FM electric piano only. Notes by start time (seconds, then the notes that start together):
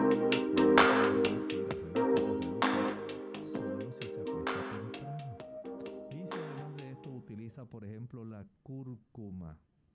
Already playing: G#3 C4 D#4 G4 A#4
2.16 G#3 C4 D#4 G4 A#4
2.63 G#3 C4 D#4 G4 A#4
3.54 G#3 C4 D#4 G4 A#4
5.85 G#3 C4 D#4 G4 A#4
6.31 G#3 C4 D#4 A#4